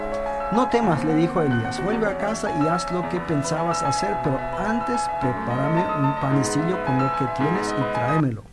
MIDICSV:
0, 0, Header, 1, 2, 480
1, 0, Start_track
1, 0, Tempo, 549954
1, 709, Time_signature, 4, 2, 24, 8
1, 7160, End_track
2, 0, Start_track
2, 0, Title_t, "Grand piano"
2, 0, Program_c, 0, 0
2, 0, Control_c, 0, 64, 127
2, 0, Note_on_c, 0, 37, 65
2, 0, Note_on_c, 0, 44, 54
2, 0, Note_on_c, 0, 61, 47
2, 0, Note_on_c, 0, 73, 50
2, 0, Note_on_c, 0, 76, 54
2, 0, Note_on_c, 0, 80, 62
2, 0, Note_on_c, 0, 88, 70
2, 105, Note_off_c, 0, 73, 0
2, 105, Note_on_c, 0, 73, 58
2, 176, Note_off_c, 0, 76, 0
2, 226, Note_off_c, 0, 80, 0
2, 226, Note_on_c, 0, 80, 56
2, 298, Note_off_c, 0, 73, 0
2, 351, Note_off_c, 0, 88, 0
2, 351, Note_on_c, 0, 88, 58
2, 419, Note_off_c, 0, 80, 0
2, 479, Note_on_c, 0, 80, 56
2, 542, Note_off_c, 0, 88, 0
2, 609, Note_on_c, 0, 76, 54
2, 667, Note_off_c, 0, 80, 0
2, 718, Note_on_c, 0, 39, 67
2, 720, Note_off_c, 0, 76, 0
2, 723, Control_c, 0, 64, 0
2, 724, Note_off_c, 0, 37, 0
2, 730, Note_off_c, 0, 61, 0
2, 731, Note_off_c, 0, 44, 0
2, 842, Note_on_c, 0, 60, 56
2, 856, Control_c, 0, 64, 127
2, 952, Note_on_c, 0, 78, 55
2, 1029, Note_off_c, 0, 60, 0
2, 1073, Note_on_c, 0, 72, 55
2, 1144, Note_off_c, 0, 78, 0
2, 1189, Note_on_c, 0, 78, 57
2, 1264, Note_off_c, 0, 72, 0
2, 1318, Note_on_c, 0, 90, 67
2, 1382, Note_off_c, 0, 78, 0
2, 1437, Note_on_c, 0, 78, 61
2, 1507, Note_off_c, 0, 90, 0
2, 1556, Note_on_c, 0, 66, 61
2, 1627, Note_off_c, 0, 78, 0
2, 1648, Note_off_c, 0, 39, 0
2, 1674, Note_off_c, 0, 66, 0
2, 1679, Note_on_c, 0, 40, 67
2, 1686, Control_c, 0, 64, 0
2, 1796, Note_on_c, 0, 61, 50
2, 1808, Control_c, 0, 64, 127
2, 1917, Note_on_c, 0, 76, 53
2, 1987, Note_off_c, 0, 61, 0
2, 2041, Note_on_c, 0, 73, 54
2, 2108, Note_off_c, 0, 76, 0
2, 2153, Note_on_c, 0, 80, 63
2, 2231, Note_off_c, 0, 73, 0
2, 2277, Note_on_c, 0, 88, 78
2, 2348, Note_off_c, 0, 80, 0
2, 2396, Note_on_c, 0, 80, 57
2, 2470, Note_off_c, 0, 88, 0
2, 2523, Note_on_c, 0, 76, 52
2, 2590, Note_off_c, 0, 80, 0
2, 2613, Note_off_c, 0, 40, 0
2, 2641, Note_off_c, 0, 76, 0
2, 2645, Note_on_c, 0, 40, 74
2, 2654, Control_c, 0, 64, 0
2, 2762, Note_on_c, 0, 59, 55
2, 2804, Control_c, 0, 64, 127
2, 2888, Note_on_c, 0, 76, 58
2, 2953, Note_off_c, 0, 59, 0
2, 3004, Note_on_c, 0, 71, 54
2, 3077, Note_off_c, 0, 76, 0
2, 3123, Note_on_c, 0, 80, 60
2, 3195, Note_off_c, 0, 71, 0
2, 3240, Note_on_c, 0, 88, 82
2, 3314, Note_off_c, 0, 80, 0
2, 3360, Note_on_c, 0, 80, 63
2, 3431, Note_off_c, 0, 88, 0
2, 3473, Note_on_c, 0, 76, 61
2, 3551, Note_off_c, 0, 80, 0
2, 3572, Note_off_c, 0, 40, 0
2, 3591, Note_on_c, 0, 47, 59
2, 3665, Note_off_c, 0, 76, 0
2, 3708, Note_on_c, 0, 59, 58
2, 3783, Note_off_c, 0, 47, 0
2, 3826, Note_on_c, 0, 76, 61
2, 3901, Note_off_c, 0, 59, 0
2, 3949, Note_on_c, 0, 71, 57
2, 4020, Note_off_c, 0, 76, 0
2, 4072, Note_on_c, 0, 80, 62
2, 4140, Note_off_c, 0, 71, 0
2, 4194, Note_on_c, 0, 88, 62
2, 4261, Note_off_c, 0, 80, 0
2, 4314, Note_on_c, 0, 80, 61
2, 4382, Note_off_c, 0, 88, 0
2, 4439, Note_on_c, 0, 76, 57
2, 4501, Note_off_c, 0, 80, 0
2, 4552, Note_off_c, 0, 76, 0
2, 4559, Note_on_c, 0, 42, 76
2, 4562, Control_c, 0, 64, 0
2, 4683, Note_on_c, 0, 57, 60
2, 4695, Control_c, 0, 64, 127
2, 4802, Note_on_c, 0, 75, 66
2, 4865, Note_off_c, 0, 57, 0
2, 4918, Note_on_c, 0, 69, 66
2, 4984, Note_off_c, 0, 75, 0
2, 5033, Note_on_c, 0, 81, 71
2, 5101, Note_off_c, 0, 69, 0
2, 5142, Note_on_c, 0, 87, 77
2, 5219, Note_off_c, 0, 81, 0
2, 5269, Note_on_c, 0, 81, 73
2, 5333, Note_off_c, 0, 87, 0
2, 5383, Note_on_c, 0, 75, 65
2, 5458, Note_off_c, 0, 81, 0
2, 5480, Note_off_c, 0, 42, 0
2, 5503, Note_off_c, 0, 75, 0
2, 5505, Note_on_c, 0, 44, 75
2, 5519, Control_c, 0, 64, 0
2, 5625, Note_on_c, 0, 59, 62
2, 5658, Control_c, 0, 64, 127
2, 5747, Note_on_c, 0, 76, 62
2, 5817, Note_off_c, 0, 59, 0
2, 5875, Note_on_c, 0, 71, 65
2, 5938, Note_off_c, 0, 76, 0
2, 5994, Note_on_c, 0, 80, 71
2, 6061, Note_off_c, 0, 71, 0
2, 6103, Note_on_c, 0, 88, 95
2, 6181, Note_off_c, 0, 80, 0
2, 6229, Note_on_c, 0, 80, 69
2, 6295, Note_off_c, 0, 88, 0
2, 6347, Note_on_c, 0, 76, 58
2, 6417, Note_off_c, 0, 80, 0
2, 6435, Note_off_c, 0, 44, 0
2, 6462, Note_on_c, 0, 44, 84
2, 6464, Note_off_c, 0, 76, 0
2, 6476, Control_c, 0, 64, 0
2, 6586, Note_on_c, 0, 59, 63
2, 6611, Control_c, 0, 64, 127
2, 6694, Note_on_c, 0, 75, 70
2, 6775, Note_off_c, 0, 59, 0
2, 6817, Note_on_c, 0, 71, 66
2, 6889, Note_off_c, 0, 75, 0
2, 6936, Note_on_c, 0, 80, 71
2, 7011, Note_off_c, 0, 71, 0
2, 7054, Note_on_c, 0, 87, 94
2, 7130, Note_off_c, 0, 80, 0
2, 7160, Note_off_c, 0, 44, 0
2, 7160, Note_off_c, 0, 87, 0
2, 7160, End_track
0, 0, End_of_file